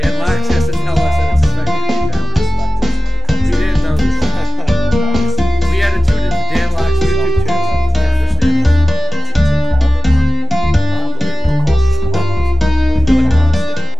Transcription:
<<
  \new Staff \with { instrumentName = "Twelve-string acoustic guitar" } { \time 5/4 \key c \dorian \tempo 4 = 129 d'8 bes4 f'8 f'4 d'8 f'4 g'8 | a'4 c'4 c'8 d'4 c'8 d'4 | d'8 bes4 f'8 f'4 d'8 f'4 g'8 | g'4 f'4 ees'4 c'8 d'8 d'8 c'8 |
d'4 d'8 c'4 f'8 d'4 d'4 | g'4 f'4 ees'4 c'8 d'8 d'8 c'8 | }
  \new Staff \with { instrumentName = "Upright bass" } { \clef bass \time 5/4 \key c \dorian r8 bes,16 r16 d,16 r16 d,4~ d,16 d,16 bes,,8 r8. bes,,16 g,,16 r16 | f,,2 r16 f,,4 d,16 f,,16 r16 fis,,8 r8 | g,,8 g,16 r16 bes,,16 r16 c,4~ c,16 c,16 g,,8 r8 bes,,8 c,8 | c,8 r16 g,8. c,4~ c,16 c,16 bes,,8 ees,8 r4 |
d,8 r16 c,8 r16 d,8 r8. d,16 g,8 r4 d8 | c,8 r16 g,8. c,4~ c,16 c,16 bes,,8 ees,8 r4 | }
  \new DrumStaff \with { instrumentName = "Drums" } \drummode { \time 5/4 <hh bd>8 hh8 <hh sn>8 hh8 <hh bd>8 hh8 <hh bd>8 hh8 <hh sn>8 hh8 | <hh bd>8 hh8 <hh sn>8 hh8 <hh bd>8 <hh sn>8 <hh bd>8 hh8 <hh sn>8 hh8 | <hh bd>8 hh8 <hh sn>8 hh8 hh8 <hh sn>8 <hh bd>8 hh8 <hh sn>8 hh8 | r4 r4 r4 r4 r4 |
r4 r4 r4 r4 r4 | r4 r4 r4 r4 r4 | }
>>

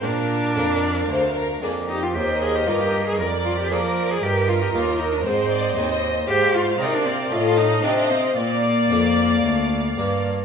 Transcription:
<<
  \new Staff \with { instrumentName = "Violin section" } { \time 4/4 \key bes \mixolydian \tempo 4 = 115 f''2.~ f''8 r8 | ees''2 d''4 d''4 | ees''2 ees''2 | f''2 f''2 |
f''2.~ f''8 r8 | }
  \new Staff \with { instrumentName = "Violin section" } { \time 4/4 \key bes \mixolydian bes'4 bes'8 d''8 c''8 bes'8 aes'8 g'8 | c''4 bes'4 d''4 c''4 | bes'2 c''8 d''8 ees''4 | c''4 bes'4 a'4 c''4 |
d''2.~ d''8 r8 | }
  \new Staff \with { instrumentName = "Viola section" } { \time 4/4 \key bes \mixolydian bes'2.~ bes'8 r8 | bes'2 bes'4 bes'4 | bes'2 c''2 | c''4 d''4 ees''2 |
d''2.~ d''8 r8 | }
  \new Staff \with { instrumentName = "Cello" } { \time 4/4 \key bes \mixolydian d'2. r8 ees'16 f'16 | g'8 aes'16 g'16 f'16 g'8 aes'16 bes'8 f'16 g'16 aes'16 bes'8 aes'16 | g'8 f'16 g'16 f'8 ees'16 d'16 c'4. r8 | g'8 f'8 ees'16 d'16 c'8 f'8 ees'8 d'8 c'8 |
bes2.~ bes8 r8 | }
  \new Staff \with { instrumentName = "Harpsichord" } { \clef bass \time 4/4 \key bes \mixolydian bes,4 <f, bes d'>4 d,4 <f, bes d'>4 | ees,4 <g, bes ees'>4 f,4 <f bes d'>4 | g,4 <ees, bes ees'>4 aes,4 <ees, c' ees'>4 | aes,4 <c c' f'>4 a,4 <c c' ees'>4 |
bes,4 <f, bes d'>4 d,4 <g, bes d'>4 | }
  \new Staff \with { instrumentName = "Cello section" } { \clef bass \time 4/4 \key bes \mixolydian bes,4 f,4 d,4 f,4 | ees,4 g,4 f,4 f4 | g,4 ees,4 aes,4 ees,4 | aes,4 c4 a,4 c4 |
bes,4 f,4 d,4 g,4 | }
>>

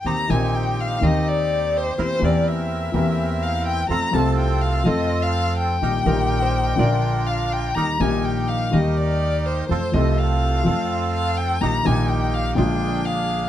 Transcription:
<<
  \new Staff \with { instrumentName = "Violin" } { \time 4/4 \key ees \major \tempo 4 = 124 bes''8 aes''8 g''8 f''8 ees''8 d''4 c''8 | c''8 d''8 e''2 f''8 g''8 | bes''8 a''8 g''8 f''8 ees''8. f''8. g''8~ | g''2. f''8 g''8 |
bes''8 aes''8 g''8 f''8 ees''8 d''4 c''8 | c''8 ees''8 f''2 f''8 g''8 | bes''8 aes''8 g''8 f''8 g''4 f''4 | }
  \new Staff \with { instrumentName = "Hollow-body jazz guitar" } { \time 4/4 \key ees \major r1 | r1 | r1 | r8 bes'8. c''8. d''8. r4 r16 |
r1 | r1 | r1 | }
  \new Staff \with { instrumentName = "Bandoneon" } { \time 4/4 \key ees \major <c' ees' g'>8 <c' ees' g'>4. <c' ees' g'>2 | <c' e' bes'>8 <c' e' bes'>4. <c' e' bes'>2 | <c' f' a'>8 <c' f' a'>4. <c' f' a'>2 | <ees' g' bes'>8 <ees' g' bes'>4. <d' f' bes'>2 |
<ees' g' bes'>8 <ees' g' bes'>4. <ees' g' bes'>2 | <c' f' a'>8 <c' f' a'>4. <c' f' a'>2 | <bes ees' g'>8 <bes ees' g'>4. <bes d' aes'>2 | }
  \new Staff \with { instrumentName = "Grand piano" } { \clef bass \time 4/4 \key ees \major <ees, ees bes c' g'>8 <bes,, bes, ees bes c' g'>4. <ees, ees bes c' g'>2 | <e, e bes c' g'>8 <e, e bes c' g'>4. <e, e bes c' g'>2 | <f, f a c' a'>8 <c, c f a c' a'>4. <f, f a c' a'>2 | <bes,, bes, ees g bes g'>8 <bes,, bes, ees g bes g'>4. <bes,, bes, d f bes f'>2 |
<ees, ees g bes g'>8 <bes,, bes, ees g bes g'>4. <ees, ees g bes g'>2 | <f, f a c' a'>8 <c, c f a c' a'>4. <f, f a c' a'>2 | <bes,, bes, ees g bes g'>8 <bes,, bes, ees g bes g'>4. <bes,, bes, d aes bes f'>2 | }
  \new Staff \with { instrumentName = "Upright bass" } { \clef bass \time 4/4 \key ees \major ees,8 bes,,4. ees,2 | e,8 e,4. e,2 | f,8 c,4. f,2 | bes,,8 bes,,4. bes,,2 |
ees,8 bes,,4. ees,2 | f,8 c,4. f,2 | bes,,8 bes,,4. bes,,2 | }
>>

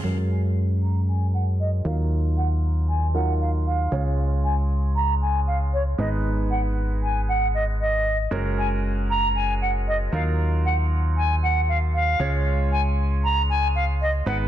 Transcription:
<<
  \new Staff \with { instrumentName = "Flute" } { \time 4/4 \key fis \major \tempo 4 = 116 r8 gis''16 r8. ais''8 gis''8 fis''16 r16 dis''16 r16 eis''16 r16 | r8 fis''16 r8. gis''8 fis''8 eis''16 r16 eis''8. r16 | r8 gis''16 r8. ais''8 gis''8 eis''16 r16 cis''16 r16 dis''16 r16 | r8 fis''16 r8. gis''8 fis''8 dis''16 r16 dis''8. r16 |
r8 gis''16 r8. ais''8 gis''8 fis''16 r16 dis''16 r16 eis''16 r16 | r8 fis''16 r8. gis''8 fis''8 eis''16 r16 eis''8. r16 | r8 gis''16 r8. ais''8 gis''8 eis''16 r16 dis''16 r16 fis''16 r16 | }
  \new Staff \with { instrumentName = "Grand piano" } { \time 4/4 \key fis \major <gis cis' fis' ais'>2.~ <gis cis' fis' ais'>8 <fis dis' eis' ais'>8~ | <fis dis' eis' ais'>2 <fis dis' eis' ais'>4. <gis cis' eis' cis''>8~ | <gis cis' eis' cis''>2.~ <gis cis' eis' cis''>8 <gis b dis' b'>8~ | <gis b dis' b'>2.~ <gis b dis' b'>8 r8 |
<gis cis' fis' ais'>2.~ <gis cis' fis' ais'>8 <fis dis' eis' ais'>8~ | <fis dis' eis' ais'>2.~ <fis dis' eis' ais'>8 <gis cis' eis' cis''>8~ | <gis cis' eis' cis''>2.~ <gis cis' eis' cis''>8 <gis b dis' b'>8 | }
  \new Staff \with { instrumentName = "FM bass" } { \clef bass \time 4/4 \key fis \major fis,2.~ fis,8 dis,8~ | dis,2.~ dis,8 cis,8~ | cis,2.~ cis,8 gis,,8~ | gis,,1 |
fis,,2.~ fis,,8 dis,8~ | dis,2.~ dis,8 cis,8~ | cis,2.~ cis,8 gis,,8 | }
>>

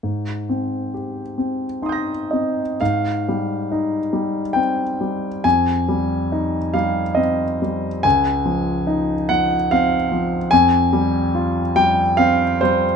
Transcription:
<<
  \new Staff \with { instrumentName = "Grand piano" } { \time 3/4 \key aes \major \tempo 4 = 70 << { r2 <c''' ees''' g''' bes'''>4 | r2. | r2. | r2. |
r2. | } \\ { r2 r8 ees''8 | f''2 g''4 | aes''4. f''8 ees''8 r8 | aes''4. ges''8 f''4 |
aes''4. g''8 f''8 c''8 | } >> }
  \new Staff \with { instrumentName = "Grand piano" } { \clef bass \time 3/4 \key aes \major aes,8 c'8 g'8 c'8 ees'8 c'8 | aes,8 g8 ees'8 g8 c'8 g8 | f,8 g8 ees'8 g8 c'8 g8 | des,8 f8 ees'8 f8 c'8 f8 |
f,8 g8 f'8 g8 c'8 g8 | }
>>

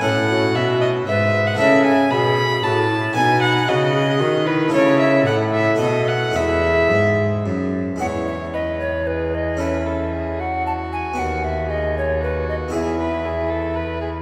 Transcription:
<<
  \new Staff \with { instrumentName = "Violin" } { \time 3/4 \key fis \dorian \tempo 4 = 115 fis''4 e''8 dis''8 e''8. fis''16 | \key e \major e''8 gis''8 b''4 a''4 | gis''8 fis''8 dis''4. b'8 | cis''8 e''8 fis''8 e''8 dis''8 fis''8 |
e''2 r4 | cis''4 b'4 gis'4 | b'8 a'8 gis'8 fis'4.~ | fis'4 gis'4 fis'4 |
gis'8 b'8 gis'8 a'8 b'8 gis'8 | }
  \new Staff \with { instrumentName = "Recorder" } { \time 3/4 \key fis \dorian a'8 fis'4. b'4 | \key e \major a'8 r8 gis'4 fis'8 e'8 | dis'4 fis'8 gis'8 fis'8 e'8~ | e'4 a'2 |
gis'2~ gis'8 r8 | fis''8 e''8 dis''8 cis''8 b'8 dis''8 | e''4. fis''8 a''8 gis''8 | fis''8 e''8 dis''8 cis''8 b'8 dis''8 |
e''2~ e''8. r16 | }
  \new Staff \with { instrumentName = "Harpsichord" } { \time 3/4 \key fis \dorian <a cis' a'>2. | \key e \major <a e' a'>2. | <fis' b'>2. | <a e' a'>2 <a fis' b'>4 |
<gis e' b'>2. | <gis e' b'>2. | <cis' a'>2. | <b fis'>2. |
<b e' gis'>2. | }
  \new Staff \with { instrumentName = "Harpsichord" } { \clef bass \time 3/4 \key fis \dorian a,4 b,4 gis,4 | \key e \major cis4 b,4 a,4 | b,4 cis4 dis4 | cis4 a,4 b,4 |
e,4 gis,4 fis,4 | e,2.~ | e,2. | dis,2. |
e,2. | }
  \new Staff \with { instrumentName = "Cello" } { \clef bass \time 3/4 \key fis \dorian a,4 b,4 gis,4 | \key e \major cis4 b,4 a,4 | b,4 cis4 dis4 | cis4 a,4 b,4 |
e,4 gis,4 fis,4 | e,2.~ | e,2. | dis,2. |
e,2. | }
>>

